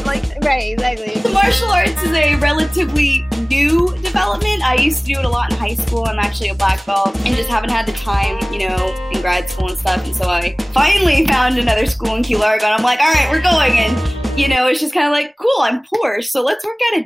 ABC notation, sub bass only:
X:1
M:4/4
L:1/16
Q:1/4=165
K:Fdor
V:1 name="Sub bass" clef=bass
F,,,8 F,,,2 z4 F,,, C,, | C,,8 F,,2 C,,2 C,,4 | C,,8 C,,2 C,, G,,,4- G,,, | C,,8 F,,2 C,,2 C,,4 |
C,,8 C,,2 z4 C,, G,,, | F,,,8 B,,,2 F,,,2 F,,,4 | F,,,8 F,,,2 F,,, C,,4- C,, | G,,,8 C,,2 G,,,2 G,,,4 |
G,,,8 z8 | C,,8 F,,2 C,,2 C,,4 |]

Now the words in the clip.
that. Like right, exactly. The martial arts is a relatively new development. I used to do it a lot in high school. I'm actually a black belt and just haven't had the time, you know, in grad school and stuff. And so I finally found another school in Key Largo. And I'm like, all right, we're going. And you know, it's just kind of like, cool, I'm poor, so let's work out a